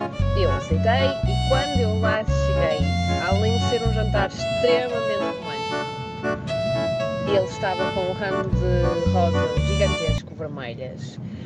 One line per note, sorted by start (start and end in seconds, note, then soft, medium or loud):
0.13 0.23 D5 medium
0.19 0.53 F#1 medium
0.19 0.63 C#5 medium
0.47 0.58 A3 medium
0.47 0.58 C#4 medium
0.47 0.58 F#4 medium
0.62 0.73 D5 medium
0.71 1.05 F#2 medium
0.76 1.22 E5 medium
0.98 1.10 A3 medium
0.98 1.10 C#4 medium
0.98 1.11 F#4 medium
1.23 1.57 B1 medium
1.27 2.02 F#5 loud
1.51 1.62 B3 medium
1.51 1.62 D4 soft
1.51 1.62 F#4 medium
1.75 2.09 F#2 medium
2.02 2.14 B3 medium
2.02 2.14 D4 medium
2.02 2.15 F#4 medium
2.28 2.62 C#2 medium
2.28 2.72 C#5 medium
2.55 2.66 G#3 medium
2.55 2.66 C#4 medium
2.55 2.67 F4 medium
2.70 2.81 F#5 medium
2.80 3.14 F2 medium
2.80 3.36 F5 medium
3.08 3.19 G#3 medium
3.08 3.19 C#4 medium
3.08 3.19 F4 medium
3.31 3.66 F#2 medium
3.31 4.15 F#5 loud
3.61 3.72 A3 medium
3.61 3.72 C#4 soft
3.61 3.72 F#4 medium
3.85 4.19 B1 medium
4.14 4.25 A3 medium
4.14 4.25 C#4 medium
4.14 4.25 F#4 medium
4.39 4.87 E5 loud
4.67 4.77 A3 medium
4.67 4.78 C#4 medium
4.67 4.78 E4 medium
4.91 5.23 C#5 medium
5.19 5.30 A3 medium
5.19 5.30 C#4 medium
5.19 5.30 E4 medium
5.19 5.43 B4 medium
5.44 6.19 A4 medium
5.71 5.81 A3 medium
5.71 5.82 D4 medium
5.71 5.82 F#4 medium
6.23 6.33 A3 medium
6.23 6.34 D4 medium
6.23 6.34 F#4 medium
6.47 7.01 E5 loud
6.74 6.85 A3 medium
6.74 6.85 C#4 medium
6.74 6.85 E4 medium
7.00 7.29 C#5 medium
7.26 7.36 A3 medium
7.26 7.37 C#4 medium
7.26 7.37 E4 medium
7.26 7.50 B4 medium
7.51 8.27 A4 medium
7.77 7.88 A3 medium
7.77 7.89 D4 medium
7.77 7.89 F#4 medium
8.30 8.41 A3 medium
8.30 8.41 D4 medium
8.30 8.41 F#4 medium
8.52 8.87 B1 medium
8.52 9.58 B4 medium
8.82 8.93 B3 medium
8.82 8.93 D4 medium
8.82 8.94 F#4 medium
9.06 9.40 F#2 medium
9.33 9.44 B3 medium
9.33 9.44 D4 medium
9.33 9.45 F#4 medium
9.57 9.91 D2 medium
9.57 10.18 D5 loud
9.84 9.96 A3 medium
9.84 9.96 D4 medium
9.84 9.96 F#4 medium
10.08 10.18 A1 medium